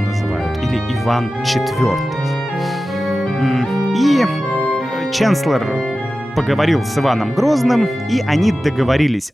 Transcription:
Already playing: G#2 F4 F5
0.01 D#4
0.20 D#2 F4
0.39 D#4 G4 G5
0.58 G#2 D#4 D#5
0.79 G4
0.96 A#2 G4 G#4 G5
1.17 G4
1.34 C3 G#4 G#5
1.54 G4
1.72 D#3 F4 C5 C6
1.93 G4
2.10 C#3 A#4 A#5
2.32 G#4
2.49 F3 G#4 A#4 G#5
2.70 G#4
2.88 G2 C#4 C#5
3.10 G4
3.26 C#3 G4 G#4 G5
3.47 G4
3.65 G3 A#4 A#5
3.86 G4
4.04 D#3 F4 C#5 C#6
4.25 G4
4.43 C3 C5 C6
4.63 G4
4.81 C4 G#4 A#4 A#5
5.03 G4
5.20 C#3 C#4 C#5
5.40 F4
5.59 C3 F4 G4 F5
5.80 F4
5.97 A#2 G#4 G#5
6.18 F4
6.36 G#2 D#4 A#4 A#5
6.55 F4 G#4 G#5
6.75 A#2 G4 G#4 G5
6.96 F4
7.14 C#3 F4 G4 F5
7.36 F4
7.54 C3 F4 F5
7.77 G4
7.96 G#2 G#4
8.18 G4
8.36 F2 E4 C5 E5
8.57 G4
8.76 E2 F4
8.97 G4

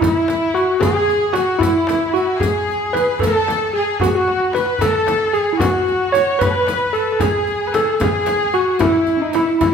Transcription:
0.00 E4, riq, tombak dum, frame drum
0.28 riq, tombak tek, frame drum
0.55 F#4, riq
0.80 G#4, riq, frame drum, tombak dum
0.87 G#4
0.95 G#4
1.02 G#4
1.09 G#4, riq, tombak ka
1.17 G#4
1.33 F#4, riq, tombak tek, frame drum
1.59 E4, tombak dum, frame drum
1.63 riq
1.87 riq, tombak tek, frame drum
2.14 F#4, riq
2.40 G#4, riq, tombak dum, frame drum
2.67 riq, tombak ka
2.93 B4, riq, tombak tek, frame drum
3.19 A4, tombak dum, frame drum
3.23 riq
3.47 riq, tombak tek, frame drum
3.73 G#4, tombak ka
4.00 F#4, riq, tombak dum, frame drum
4.08 G#4
4.13 F#4
4.28 tombak tek
4.40 tombak ka
4.52 B4, riq, tombak tek, frame drum
4.66 tombak ka
4.79 A4, riq, tombak dum, frame drum
5.07 riq, tombak tek, frame drum
5.32 G#4, riq
5.53 E4
5.59 F#4, riq, tombak dum, frame drum
5.88 riq, tombak ka
6.12 C#5, riq, tombak tek, frame drum
6.39 B4, riq, frame drum, tombak dum
6.67 riq, tombak tek, frame drum
6.93 A4, riq
7.12 A4
7.19 G#4, riq, tombak dum, frame drum
7.47 riq, tombak ka
7.67 B4
7.73 A4, riq, tombak tek, frame drum
7.98 G#4, riq, frame drum, tombak dum
8.26 riq, tombak tek, frame drum
8.53 F#4, riq
8.79 E4, riq, tombak dum, frame drum
9.07 riq, tombak ka
9.17 C#4 D#4
9.22 D#4
9.33 E4, riq, tombak tek, frame drum
9.60 E4, riq, frame drum, tombak dum

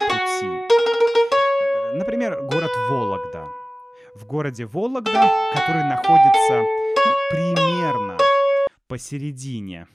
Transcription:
0.00 G#4
0.10 F#4
0.70 A#4
0.78 A#4
0.86 A#4
0.94 A#4
1.00 A#4
1.07 A#4
1.15 A#4
1.32 C#5
2.51 B4
5.06 A4
5.15 G4
5.22 A4
5.56 F#4
6.04 G4
6.34 A4
6.96 C#5
7.56 B4
8.19 C#5

